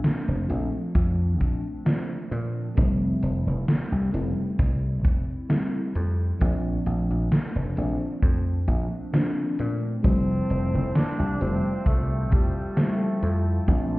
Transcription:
Already playing: fm electric piano F3 A3 C4 D4
0.04 snare, closed hi-hat
0.28 slap bass F1
0.48 slap bass A#1, fm electric piano F3 A3 C4 D4, closed hi-hat
0.95 slap bass F2, kick, closed hi-hat
1.41 slap bass A#1, kick, closed hi-hat
1.85 fm electric piano F3 A3 C4 D4, snare, closed hi-hat
2.31 slap bass A#2, closed hi-hat
2.75 slap bass F1, fm electric piano G3 A3 C4 E4, kick, closed hi-hat
3.23 slap bass F1, closed hi-hat
3.47 slap bass F1
3.68 snare, closed hi-hat
3.92 slap bass C2
4.12 slap bass F1, fm electric piano G3 A3 C4 E4, closed hi-hat
4.59 slap bass C2, kick, closed hi-hat
5.05 slap bass F1, kick, closed hi-hat
5.49 fm electric piano G3 A3 C4 E4, snare, closed hi-hat
5.95 slap bass F2, closed hi-hat
6.39 slap bass A#1, fm electric piano F3 A3 C4 D4, kick, closed hi-hat
6.86 slap bass A#1, closed hi-hat
7.10 slap bass A#1
7.32 snare, closed hi-hat
7.56 slap bass F1
7.75 slap bass A#1, fm electric piano F3 A3 C4 D4, closed hi-hat
8.22 slap bass F2, kick, closed hi-hat
8.68 slap bass A#1, kick, closed hi-hat
9.13 fm electric piano F3 A3 C4 D4, snare, closed hi-hat
9.59 slap bass A#2, closed hi-hat
10.03 slap bass F1, analog synth pad F3 E5 G5 A5, fm electric piano G3 A3 C4 E4, tenor saxophone C4, kick, closed hi-hat
10.50 slap bass F1, closed hi-hat
10.74 slap bass F1
10.95 tenor saxophone D4, snare, closed hi-hat
11.19 slap bass C2
11.39 slap bass F1, fm electric piano G3 A3 C4 E4, tenor saxophone C4, closed hi-hat
11.86 slap bass C2, tenor saxophone A3, kick, closed hi-hat
12.32 slap bass F1, tenor saxophone G3, kick, closed hi-hat
12.76 fm electric piano G3 A3 C4 E4, tenor saxophone A3, snare, closed hi-hat
13.23 slap bass F2, closed hi-hat
13.66 slap bass A#1, fm electric piano F3 A3 C4 D4, analog synth pad D4 C5 A#5, kick, closed hi-hat

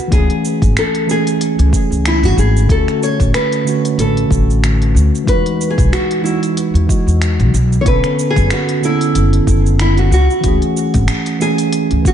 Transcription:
0.08 tine electric piano E3 A3
0.12 upright bass C#2, tine electric piano C#4 G#4, nylon-string guitar G#4, kick, closed hi-hat, cabasa
0.30 closed hi-hat
0.45 cabasa
0.62 upright bass G#1, kick, closed hi-hat, cabasa
0.77 nylon-string guitar A4, finger snap, closed hi-hat, cabasa
0.95 closed hi-hat
1.06 tine electric piano E3 A3 C#4 G#4, cabasa
1.11 nylon-string guitar G#4
1.27 closed hi-hat, cabasa
1.41 closed hi-hat, cabasa
1.59 upright bass C#2, closed hi-hat
1.68 tine electric piano E3 A3
1.73 tine electric piano C#4 G#4, kick, cabasa
1.91 upright bass C#2, cabasa
2.05 nylon-string guitar E4, finger snap, closed hi-hat, cabasa
2.23 upright bass G#1, nylon-string guitar F#4, closed hi-hat
2.37 upright bass G#1, nylon-string guitar G#4, cabasa
2.57 cabasa
2.66 upright bass D2, tine electric piano D3 A3, kick
2.70 tine electric piano C#4 F#4, nylon-string guitar A4, closed hi-hat, cabasa
2.88 finger snap, closed hi-hat
3.03 nylon-string guitar C#5, cabasa
3.20 upright bass A1, kick, closed hi-hat, cabasa
3.34 nylon-string guitar B4, finger snap, closed hi-hat, cabasa
3.52 closed hi-hat
3.64 tine electric piano D3 A3 C#4, cabasa
3.69 tine electric piano F#4
3.85 closed hi-hat, cabasa
3.98 upright bass A1, nylon-string guitar A4, closed hi-hat, cabasa
4.17 closed hi-hat
4.27 upright bass A1, tine electric piano D3 A3, kick
4.32 tine electric piano C#4 F#4, cabasa
4.50 cabasa
4.64 finger snap, closed hi-hat, cabasa
4.82 closed hi-hat
4.95 upright bass D2, cabasa
5.15 cabasa
5.24 upright bass E2, tine electric piano E3 G#3, kick
5.28 tine electric piano D#4 F#4, nylon-string guitar B4, closed hi-hat, cabasa
5.46 closed hi-hat
5.61 cabasa
5.70 nylon-string guitar G#4
5.78 upright bass B1, kick, closed hi-hat, cabasa
5.92 nylon-string guitar F#4, finger snap, closed hi-hat, cabasa
6.11 closed hi-hat
6.22 tine electric piano E3 G#3 D#4, nylon-string guitar E4, cabasa
6.26 tine electric piano F#4
6.43 closed hi-hat, cabasa
6.57 closed hi-hat, cabasa
6.74 upright bass E2, closed hi-hat
6.87 tine electric piano E3 G#3 F#4 D#5, kick, cabasa
7.07 upright bass E2, cabasa
7.22 finger snap, closed hi-hat, cabasa
7.39 upright bass B1, closed hi-hat
7.54 upright bass B1, cabasa
7.72 cabasa
7.81 tine electric piano D3 B3, nylon-string guitar C#5
7.86 upright bass B1, tine electric piano C#4 A4, nylon-string guitar B4, kick, closed hi-hat, cabasa
8.04 finger snap, closed hi-hat
8.19 cabasa
8.30 nylon-string guitar G#4
8.36 upright bass F#1, kick, closed hi-hat, cabasa
8.50 nylon-string guitar F#4, finger snap, closed hi-hat, cabasa
8.69 closed hi-hat
8.81 tine electric piano D3 B3 C#4 A4, nylon-string guitar E4, cabasa
9.01 closed hi-hat, cabasa
9.15 upright bass F#1, closed hi-hat, cabasa
9.33 closed hi-hat
9.45 upright bass F#1, tine electric piano D3 B3 C#4, kick, cabasa
9.49 tine electric piano A4
9.66 cabasa
9.79 nylon-string guitar E4, finger snap, closed hi-hat, cabasa
9.97 nylon-string guitar F#4, closed hi-hat
10.11 upright bass C#2, nylon-string guitar F#4, cabasa
10.30 cabasa
10.40 upright bass C#2, tine electric piano E3 A3, kick, closed hi-hat
10.44 tine electric piano C#4 G#4, cabasa
10.62 closed hi-hat
10.77 cabasa
10.94 upright bass G#1, kick, closed hi-hat, cabasa
11.08 finger snap, closed hi-hat, cabasa
11.26 closed hi-hat
11.39 tine electric piano E3 A3 C#4, nylon-string guitar G#4, cabasa
11.43 tine electric piano G#4
11.58 closed hi-hat, cabasa
11.73 closed hi-hat, cabasa
11.91 upright bass C#2, closed hi-hat
12.02 tine electric piano E3 A3, kick
12.06 tine electric piano C#4 G#4, nylon-string guitar F#4, cabasa

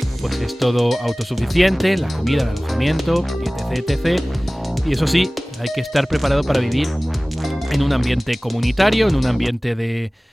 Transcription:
0.02 wobble bass C2, kick, closed hi-hat, tambourine, crash
0.11 tambourine
0.18 wobble bass C2, closed hi-hat
0.32 tine electric piano C4 D#4 G4 A#4, snare, tambourine
0.49 closed hi-hat, tambourine
0.62 snare, closed hi-hat, tambourine
0.79 closed hi-hat, tambourine
0.91 digital synth lead D#5, tambourine
1.08 closed hi-hat, tambourine
1.21 closed hi-hat, tambourine
1.37 wobble bass C2, snare, closed hi-hat, tambourine
1.50 kick, tambourine
1.68 tambourine
1.80 slap bass G2, tine electric piano C4 D#4 G4 A#4, snare, closed hi-hat, tambourine
1.97 wobble bass D#2, closed hi-hat, tambourine
2.10 tambourine
2.27 digital synth lead A#4, closed hi-hat
2.39 kick, closed hi-hat, tambourine
2.57 closed hi-hat, tambourine
2.69 tine electric piano C4 D#4 G4 C5, tambourine
2.86 wobble bass C2, tambourine
2.90 tambourine
2.93 tambourine
2.96 wobble bass C2, snare, closed hi-hat, tambourine
2.99 tambourine
3.16 closed hi-hat, tambourine
3.29 digital synth lead G4, tambourine
3.46 slap bass A#1, closed hi-hat, tambourine
3.59 closed hi-hat, tambourine
3.76 snare, closed hi-hat, tambourine
3.88 tine electric piano C4 D#4 G4 A#4, kick, tambourine
4.05 wobble bass C2, tambourine
4.18 snare, closed hi-hat, tambourine
4.35 kick, tambourine
4.47 slap bass A#1, tambourine
4.65 closed hi-hat, tambourine
4.77 wobble bass C2, kick, closed hi-hat, tambourine
4.94 wobble bass C2, closed hi-hat, tambourine
5.07 tine electric piano C4 D#4 G4 A#4, snare, tambourine
5.25 closed hi-hat, tambourine
5.37 snare, closed hi-hat, tambourine
5.54 closed hi-hat, tambourine
5.66 digital synth lead D#5, tambourine
5.83 tambourine
5.92 tambourine
5.96 closed hi-hat, tambourine
6.02 tambourine
6.13 wobble bass C2, snare, closed hi-hat, tambourine
6.15 closed hi-hat
6.19 closed hi-hat
6.22 closed hi-hat
6.24 kick, closed hi-hat, tambourine
6.42 tambourine
6.55 slap bass G2, tine electric piano C4 D#4 G4 A#4, snare, closed hi-hat, tambourine
6.72 wobble bass D#2, closed hi-hat, tambourine
6.84 tambourine
7.02 tambourine
7.14 kick, closed hi-hat, tambourine
7.31 closed hi-hat, tambourine
7.33 closed hi-hat
7.38 closed hi-hat
7.40 closed hi-hat
7.42 tine electric piano C4 D#4 G4 C5, digital synth lead F5, closed hi-hat, tambourine
7.61 wobble bass C2, digital synth lead F5, closed hi-hat, tambourine
7.65 closed hi-hat
7.68 closed hi-hat
7.71 wobble bass C2, snare, closed hi-hat
7.74 closed hi-hat, tambourine
7.90 tambourine
8.03 tambourine
8.20 closed hi-hat, tambourine
8.33 closed hi-hat, tambourine
8.50 snare, closed hi-hat, tambourine
8.63 kick, tambourine
8.80 wobble bass C2, tine electric piano C4 D#4 G4 A#4, closed hi-hat, tambourine
8.93 snare, closed hi-hat, tambourine
9.10 kick, closed hi-hat, tambourine
9.22 tambourine
9.30 wobble bass B1

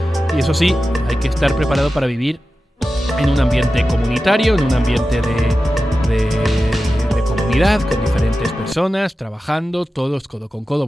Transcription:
Already playing: sub bass E2, string section E3 A3 B3 C#4 G4, fm electric piano A3 G4 B4 C#5
0.14 fm electric piano B4 G5, shaker
0.29 fm electric piano G4 E5, cross-stick, shaker
0.41 fm electric piano E4 C#5, high conga, shaker
0.56 fm electric piano B4, shaker
0.67 sub bass A#1, string section F#3 G3 A#3, fm electric piano A3 E4 G4 C#5, low conga, shaker
0.73 fm electric piano A#3
0.83 shaker
0.95 cross-stick, high conga, shaker
1.10 cross-stick, shaker
1.22 shaker
1.36 high conga, shaker
1.47 fm electric piano A#3 E4 G4 C#5, cross-stick, high conga, low conga, shaker
1.62 fm electric piano A#3 E4 G4 C#5, high conga, shaker
1.75 kick, snare
2.81 log drum bass B1, string section C#3 D3 A3 B3 F#4, fm electric piano B3 A4 C#5 D5, kick, crash, low conga, shaker
2.97 shaker
3.08 fm electric piano B3 A4 C#5 E5, cross-stick, high conga, shaker
3.24 log drum bass B1, cross-stick, shaker
3.36 kick, shaker
3.51 log drum bass A1, high conga, shaker
3.62 cross-stick, low conga, shaker
3.77 log drum bass B1, high conga, shaker
3.89 kick, low conga, shaker
4.04 shaker
4.16 cross-stick, high conga, shaker
4.43 kick, shaker
4.58 cross-stick, shaker
4.70 log drum bass A1, high conga, shaker
4.85 shaker
4.96 log drum bass B1, fm electric piano B3 A4 C#5 D5, string section E4, kick, low conga, shaker
5.12 shaker
5.22 fm electric piano B3 A4 C#5 D5, cross-stick, high conga, shaker
5.38 log drum bass B1, cross-stick, shaker
5.50 kick, shaker
5.65 log drum bass A1, high conga, shaker
5.77 cross-stick, low conga, shaker
5.92 log drum bass B1, high conga, shaker
6.04 log drum bass A1, kick, low conga, shaker
6.19 shaker
6.31 high conga, shaker
6.45 log drum bass B1, cross-stick, snare
6.58 kick, shaker
6.72 cross-stick, snare, shaker
6.84 log drum bass B1, high conga, shaker
6.99 shaker
7.10 log drum bass A1, string section E3 A3 B3 C#4 G4, fm electric piano A3 G4 B4 C#5, kick, low conga, shaker
7.26 shaker
7.37 fm electric piano A3 G4 B4 C#5, cross-stick, high conga, shaker
7.53 log drum bass A1, cross-stick, shaker
7.65 kick, shaker
7.79 log drum bass G1, high conga, shaker
7.91 cross-stick, low conga, shaker
8.06 log drum bass B1, high conga, shaker
8.18 kick, low conga, shaker
8.33 shaker
8.45 cross-stick, high conga, shaker

